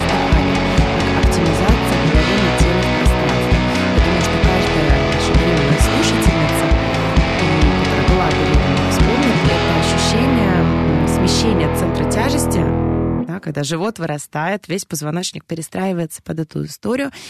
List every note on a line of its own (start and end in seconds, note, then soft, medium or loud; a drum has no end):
0.09 0.26 F#1 medium
0.09 0.31 F#2 medium
0.09 0.32 C#3 medium
0.09 0.33 F#3 medium
0.09 0.33 A3 medium
0.09 0.33 C#4 loud
0.09 ride medium
0.32 0.48 F#1 loud
0.32 0.76 F#2 medium
0.32 0.77 C#3 medium
0.32 0.56 F#3 medium
0.32 0.54 A3 loud
0.32 0.53 C#4 loud
0.32 kick loud
0.32 ride loud
0.54 0.71 F#1 medium
0.54 0.78 F#3 medium
0.54 0.78 A3 medium
0.54 0.79 C#4 medium
0.54 ride medium
0.77 0.94 F#1 medium
0.77 1.23 F#2 loud
0.77 1.23 C#3 loud
0.77 1.03 F#3 loud
0.77 1.01 A3 loud
0.77 0.99 C#4 loud
0.77 1.67 F#4 medium
0.77 kick loud
0.77 snare loud
0.77 ride loud
1.00 1.16 F#1 medium
1.00 1.69 F#3 medium
1.00 1.70 A3 medium
1.00 1.71 C#4 medium
1.00 ride medium
1.23 1.40 F#1 medium
1.23 2.14 F#3 medium
1.23 kick loud
1.23 ride loud
1.45 1.62 F#1 medium
1.45 2.14 A3 medium
1.45 ride medium
1.68 2.01 B1 loud
1.68 2.13 C#3 medium
1.68 1.94 F#3 medium
1.68 1.93 A3 medium
1.68 1.91 C#4 medium
1.68 2.14 F#4 medium
1.68 kick loud
1.68 snare loud
1.68 ride loud
1.92 2.13 F#3 medium
1.92 2.14 A3 medium
1.92 2.13 C#4 medium
1.92 ride medium
2.05 snare medium
2.14 2.31 B1 loud
2.14 2.59 B2 medium
2.14 2.39 F#3 loud
2.14 2.38 B3 loud
2.14 2.36 D#4 loud
2.14 kick loud
2.14 crash loud
2.37 2.53 B1 loud
2.37 2.60 F#3 medium
2.37 2.61 B3 medium
2.37 2.62 D#4 medium
2.37 ride medium
2.59 2.92 B1 medium
2.59 3.06 B2 loud
2.59 2.85 F#3 medium
2.59 2.84 B3 loud
2.59 2.82 D#4 loud
2.59 3.51 F#4 medium
2.59 kick loud
2.59 snare loud
2.59 ride loud
2.83 3.51 F#3 medium
2.83 3.52 B3 medium
2.83 3.53 D#4 medium
2.83 ride medium
3.05 3.22 B1 loud
3.05 3.97 F#3 medium
3.05 kick loud
3.05 ride loud
3.27 3.44 B1 medium
3.27 3.97 B3 medium
3.27 ride medium
3.51 3.68 B1 medium
3.51 3.96 B2 medium
3.51 3.76 F#3 medium
3.51 3.75 B3 medium
3.51 3.73 D#4 medium
3.51 3.97 F#4 medium
3.51 kick loud
3.51 snare loud
3.51 ride loud
3.74 3.90 F#2 medium
3.74 3.97 F#3 medium
3.74 3.97 B3 medium
3.74 3.96 D#4 medium
3.74 ride medium
3.97 4.14 E1 medium
3.97 5.11 E2 medium
3.97 4.42 E3 medium
3.97 4.21 G#3 loud
3.97 4.21 B3 loud
3.97 4.20 E4 loud
3.97 kick loud
3.97 ride loud
4.19 4.35 E1 medium
4.19 4.43 G#3 medium
4.19 4.44 B3 medium
4.19 4.45 E4 medium
4.19 ride medium
4.43 4.59 E1 medium
4.43 4.89 E3 medium
4.43 4.68 G#3 loud
4.43 4.67 B3 loud
4.43 4.65 E4 loud
4.43 kick loud
4.43 snare loud
4.43 ride loud
4.65 4.82 E1 loud
4.65 5.35 B3 medium
4.65 5.36 E4 medium
4.65 ride medium
4.69 5.34 G#3 medium
4.89 5.05 E1 loud
4.89 5.80 E3 medium
4.89 kick loud
4.89 ride loud
5.12 5.28 E1 loud
5.12 5.80 G#3 medium
5.12 ride medium
5.34 5.67 B1 loud
5.34 5.79 E3 medium
5.34 5.58 G#3 medium
5.34 5.57 B3 medium
5.34 5.56 E4 medium
5.34 kick loud
5.34 snare loud
5.34 ride loud
5.57 5.80 G#3 medium
5.57 5.79 B3 medium
5.57 5.78 E4 medium
5.57 ride medium
5.70 snare medium
5.80 5.96 A1 loud
5.80 6.23 A2 loud
5.80 6.24 E3 medium
5.80 6.04 A3 loud
5.80 6.02 C4 loud
5.80 6.01 E4 loud
5.80 kick loud
5.80 crash loud
6.02 6.19 A1 medium
6.02 6.26 A3 medium
6.02 6.25 C4 medium
6.02 6.26 E4 medium
6.02 ride medium
6.24 6.58 A1 loud
6.24 6.71 A2 medium
6.24 6.71 E3 loud
6.24 6.50 A3 loud
6.24 6.48 C4 loud
6.24 6.46 E4 loud
6.24 kick loud
6.24 snare loud
6.24 ride medium
6.48 7.15 A3 medium
6.48 7.16 C4 medium
6.48 7.17 E4 medium
6.48 ride medium
6.71 6.88 A1 loud
6.71 7.40 E3 medium
6.71 kick loud
6.71 ride loud
6.93 7.09 A1 medium
6.93 7.40 A3 medium
6.93 ride medium
7.16 7.33 F1 loud
7.16 7.38 E3 medium
7.16 7.38 A3 medium
7.16 7.39 C4 medium
7.16 7.38 E4 medium
7.16 kick loud
7.16 snare loud
7.16 ride loud
7.39 7.55 F#1 medium
7.39 7.61 F#2 medium
7.39 7.61 F#3 medium
7.39 7.62 A3 medium
7.39 7.63 C#4 medium
7.39 7.63 F#4 medium
7.39 ride medium
7.61 7.79 F#1 loud
7.61 8.77 F#2 medium
7.61 8.06 F#3 loud
7.61 7.85 A3 medium
7.61 7.85 C#4 medium
7.61 7.83 F#4 loud
7.61 kick loud
7.61 ride loud
7.84 8.01 F#1 medium
7.84 8.07 A3 medium
7.84 8.08 C#4 medium
7.84 8.09 F#4 medium
7.84 ride medium
8.07 8.25 F#1 medium
8.07 8.53 F#3 loud
8.07 8.32 A3 loud
8.07 8.30 C#4 medium
8.07 8.29 F#4 loud
8.07 kick loud
8.07 snare loud
8.07 ride loud
8.30 8.47 F#1 medium
8.30 8.99 A3 medium
8.30 9.00 C#4 medium
8.30 9.00 F#4 medium
8.30 ride medium
8.53 8.70 F#1 medium
8.53 9.45 F#3 medium
8.53 kick loud
8.53 ride loud
8.76 8.93 F#1 medium
8.76 9.45 A3 medium
8.76 ride medium
8.99 9.32 D#2 loud
8.99 9.44 F#3 medium
8.99 9.23 A3 medium
8.99 9.22 C#4 medium
8.99 9.21 F#4 medium
8.99 kick loud
8.99 snare loud
8.99 ride loud
9.22 9.45 A3 medium
9.22 9.44 C#4 medium
9.22 9.44 F#4 medium
9.22 ride medium
9.35 snare medium
9.44 13.15 E1 loud
9.44 13.17 E2 medium
9.44 13.18 B2 loud
9.44 13.18 E3 medium
9.44 13.19 G#3 loud
9.44 13.20 B3 loud
9.44 snare loud
9.44 floor tom loud
9.44 crash medium
9.48 13.21 E4 loud
9.48 13.22 G#4 loud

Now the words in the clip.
с дыханием, как оптимизация положения тела в пространстве. Я думаю, что каждая наша беременная слушательница и которая была беременная, вспомнит это ощущение смещения центра тяжести, да, когда живот вырастает, весь позвоночник перестраивается под эту историю,